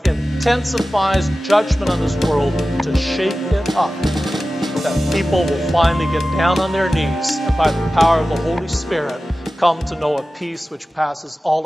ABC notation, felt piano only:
X:1
M:4/4
L:1/16
Q:"Swing 16ths" 1/4=83
K:Dm
V:1 name="Felt piano"
z8 z2 [CDFA]2 [F,CDA]4 | [F,CDc]8- [F,CDc]2 [F,CDd]6 | z8 z2 [B,FGA]2 [F,B,GA]4 | [F,B,G]8- [F,B,G]2 z [F,B,G]3 [F,B,G]2 |]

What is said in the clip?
intensifies judgment on this world to shake it up, that people will finally get down on their knees and by the power of the Holy Spirit come to know a peace which passes all